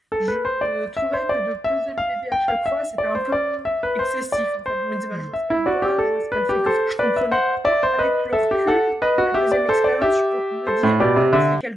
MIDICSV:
0, 0, Header, 1, 2, 480
1, 0, Start_track
1, 0, Key_signature, 0, "minor"
1, 0, Tempo, 672646
1, 1888, Time_signature, 4, 2, 24, 8
1, 3804, Tempo, 665188
1, 8334, End_track
2, 0, Start_track
2, 0, Title_t, "Grand piano"
2, 0, Program_c, 0, 0
2, 84, Note_on_c, 0, 69, 63
2, 200, Note_on_c, 0, 71, 58
2, 202, Note_off_c, 0, 69, 0
2, 319, Note_on_c, 0, 72, 62
2, 320, Note_off_c, 0, 71, 0
2, 437, Note_on_c, 0, 74, 63
2, 440, Note_off_c, 0, 72, 0
2, 591, Note_off_c, 0, 74, 0
2, 689, Note_on_c, 0, 76, 64
2, 807, Note_off_c, 0, 76, 0
2, 809, Note_on_c, 0, 72, 59
2, 923, Note_on_c, 0, 74, 64
2, 928, Note_off_c, 0, 72, 0
2, 1075, Note_off_c, 0, 74, 0
2, 1173, Note_on_c, 0, 76, 66
2, 1321, Note_off_c, 0, 76, 0
2, 1410, Note_on_c, 0, 77, 70
2, 1558, Note_off_c, 0, 77, 0
2, 1654, Note_on_c, 0, 79, 70
2, 1768, Note_off_c, 0, 79, 0
2, 1771, Note_on_c, 0, 77, 67
2, 1886, Note_off_c, 0, 77, 0
2, 1896, Note_on_c, 0, 76, 61
2, 2042, Note_off_c, 0, 76, 0
2, 2129, Note_on_c, 0, 74, 61
2, 2245, Note_off_c, 0, 74, 0
2, 2247, Note_on_c, 0, 72, 59
2, 2365, Note_off_c, 0, 72, 0
2, 2372, Note_on_c, 0, 74, 66
2, 2520, Note_off_c, 0, 74, 0
2, 2606, Note_on_c, 0, 76, 61
2, 2724, Note_off_c, 0, 76, 0
2, 2734, Note_on_c, 0, 71, 62
2, 2847, Note_off_c, 0, 71, 0
2, 2847, Note_on_c, 0, 72, 66
2, 2995, Note_off_c, 0, 72, 0
2, 3086, Note_on_c, 0, 74, 65
2, 3235, Note_off_c, 0, 74, 0
2, 3324, Note_on_c, 0, 72, 67
2, 3789, Note_off_c, 0, 72, 0
2, 3807, Note_on_c, 0, 76, 52
2, 3928, Note_on_c, 0, 64, 67
2, 3956, Note_off_c, 0, 76, 0
2, 4041, Note_on_c, 0, 74, 54
2, 4043, Note_off_c, 0, 64, 0
2, 4046, Note_on_c, 0, 66, 64
2, 4158, Note_on_c, 0, 67, 70
2, 4163, Note_off_c, 0, 66, 0
2, 4276, Note_on_c, 0, 69, 69
2, 4279, Note_off_c, 0, 67, 0
2, 4428, Note_off_c, 0, 69, 0
2, 4516, Note_on_c, 0, 71, 68
2, 4638, Note_off_c, 0, 71, 0
2, 4642, Note_on_c, 0, 67, 70
2, 4744, Note_off_c, 0, 74, 0
2, 4761, Note_off_c, 0, 67, 0
2, 4763, Note_on_c, 0, 69, 73
2, 4766, Note_on_c, 0, 72, 62
2, 4914, Note_off_c, 0, 69, 0
2, 4916, Note_off_c, 0, 72, 0
2, 5002, Note_on_c, 0, 71, 71
2, 5002, Note_on_c, 0, 74, 60
2, 5122, Note_off_c, 0, 74, 0
2, 5127, Note_on_c, 0, 76, 55
2, 5153, Note_off_c, 0, 71, 0
2, 5235, Note_on_c, 0, 72, 74
2, 5239, Note_on_c, 0, 78, 63
2, 5244, Note_off_c, 0, 76, 0
2, 5388, Note_off_c, 0, 72, 0
2, 5390, Note_off_c, 0, 78, 0
2, 5475, Note_on_c, 0, 76, 59
2, 5477, Note_on_c, 0, 74, 78
2, 5599, Note_off_c, 0, 74, 0
2, 5607, Note_on_c, 0, 72, 76
2, 5628, Note_off_c, 0, 76, 0
2, 5719, Note_on_c, 0, 75, 56
2, 5723, Note_on_c, 0, 71, 72
2, 5724, Note_off_c, 0, 72, 0
2, 5872, Note_off_c, 0, 75, 0
2, 5874, Note_off_c, 0, 71, 0
2, 5965, Note_on_c, 0, 76, 60
2, 5966, Note_on_c, 0, 69, 75
2, 6085, Note_off_c, 0, 69, 0
2, 6099, Note_on_c, 0, 67, 71
2, 6117, Note_off_c, 0, 76, 0
2, 6212, Note_off_c, 0, 67, 0
2, 6216, Note_on_c, 0, 78, 62
2, 6222, Note_on_c, 0, 69, 77
2, 6365, Note_off_c, 0, 78, 0
2, 6369, Note_off_c, 0, 69, 0
2, 6465, Note_on_c, 0, 71, 78
2, 6467, Note_on_c, 0, 75, 65
2, 6577, Note_off_c, 0, 71, 0
2, 6582, Note_on_c, 0, 66, 78
2, 6613, Note_off_c, 0, 75, 0
2, 6696, Note_off_c, 0, 66, 0
2, 6699, Note_on_c, 0, 76, 61
2, 6700, Note_on_c, 0, 67, 82
2, 6814, Note_off_c, 0, 76, 0
2, 6824, Note_on_c, 0, 74, 66
2, 6848, Note_off_c, 0, 67, 0
2, 6937, Note_off_c, 0, 74, 0
2, 6948, Note_on_c, 0, 69, 82
2, 6950, Note_on_c, 0, 72, 65
2, 7059, Note_off_c, 0, 72, 0
2, 7060, Note_on_c, 0, 74, 60
2, 7093, Note_off_c, 0, 69, 0
2, 7174, Note_off_c, 0, 74, 0
2, 7184, Note_on_c, 0, 76, 68
2, 7186, Note_on_c, 0, 67, 84
2, 7641, Note_off_c, 0, 76, 0
2, 7642, Note_off_c, 0, 67, 0
2, 7655, Note_on_c, 0, 72, 65
2, 7663, Note_on_c, 0, 69, 65
2, 7774, Note_on_c, 0, 45, 79
2, 7800, Note_off_c, 0, 72, 0
2, 7806, Note_off_c, 0, 69, 0
2, 7886, Note_off_c, 0, 45, 0
2, 7894, Note_on_c, 0, 67, 61
2, 7897, Note_on_c, 0, 47, 77
2, 7897, Note_on_c, 0, 74, 63
2, 8007, Note_off_c, 0, 47, 0
2, 8012, Note_on_c, 0, 48, 79
2, 8041, Note_off_c, 0, 74, 0
2, 8124, Note_off_c, 0, 48, 0
2, 8130, Note_on_c, 0, 50, 80
2, 8132, Note_on_c, 0, 76, 71
2, 8276, Note_off_c, 0, 50, 0
2, 8277, Note_off_c, 0, 76, 0
2, 8334, Note_off_c, 0, 67, 0
2, 8334, End_track
0, 0, End_of_file